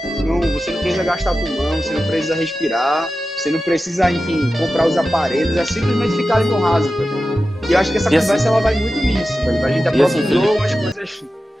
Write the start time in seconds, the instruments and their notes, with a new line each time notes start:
Already playing: lead electric guitar E5
0.03 tonewheel organ D#3 G#3 C#4 F#4 C#5, muted fretless electric bass stroke
0.18 fretless electric bass F#1
0.43 fretless electric bass G1, lead electric guitar C5
0.67 tonewheel organ E3 A3 D4 G4 C5, lead electric guitar D5, muted fretless electric bass stroke
0.82 fretless electric bass E2
0.94 lead electric guitar E5
1.08 muted fretless electric bass stroke
1.20 fretless electric bass F1
1.32 tonewheel organ E3 A3 D4 G4 D5
1.46 lead electric guitar D5
1.59 fretless electric bass D2
1.72 lead electric guitar C5
1.84 tonewheel organ E3 A3 D4 G4 B4
1.97 fretless electric bass G2, lead electric guitar D5
2.21 lead electric guitar C#5
4.02 fretless electric bass F2, tonewheel organ D3 G3 C4 F4 A#4, lead electric guitar A#4
4.42 fretless electric bass A#2
4.55 lead electric guitar D5
4.67 tonewheel organ D3 G3 C4 F4 A4, muted fretless electric bass stroke
4.80 fretless electric bass D3
5.06 fretless electric bass F2, lead electric guitar C5
5.30 tonewheel organ D3 G3 C4 F4 A4
5.45 fretless electric bass D#2
5.57 lead electric guitar A#4, muted fretless electric bass stroke
5.70 fretless electric bass F2
5.82 fretless electric bass G#2, tonewheel organ D#3 G#3 C#4 F#4 A#4, lead electric guitar G#4
6.08 fretless electric bass F3
6.34 fretless electric bass G#2
6.46 tonewheel organ D#3 G#3 C#4 F#4 G#4
6.72 fretless electric bass G#2
6.98 fretless electric bass C#3
7.10 tonewheel organ D#3 G#3 C#4 F#4 A#4
7.36 fretless electric bass G#2
7.62 fretless electric bass C#2, tonewheel organ D#3 G#3 C#4 F#4 B4, lead electric guitar B4
8.00 fretless electric bass F#2
8.15 lead electric guitar D#5
8.26 tonewheel organ D#3 G#3 C#4 F#4 C#5, muted fretless electric bass stroke
8.39 fretless electric bass A#2
8.65 fretless electric bass C#2, lead electric guitar F5
8.90 tonewheel organ D#3 G#3 C#4 F#4 B4
9.04 fretless electric bass B1
9.15 lead electric guitar D#5
9.29 fretless electric bass C#3
9.41 fretless electric bass D#2, tonewheel organ C3 F3 A#3 D#4 G#4
9.68 fretless electric bass C3
9.93 fretless electric bass D#3, lead electric guitar C5
10.05 tonewheel organ C3 F3 A#3 D#4 G#4
10.18 lead electric guitar C#5
10.33 fretless electric bass D#3
10.44 lead electric guitar D#5
10.58 fretless electric bass G#2
10.69 tonewheel organ C3 F3 A#3 D#4 A#4
10.86 lead electric guitar C#5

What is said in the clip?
Não, você não precisa gastar pulmão, você não precisa respirar, você não precisa, enfim, comprar os aparelhos, é simplesmente ficar ali no raso, velho. E eu acho que essa e conversa assim, ela vai muito nisso, velho. A gente assim, aprofundou assim, umas coisas.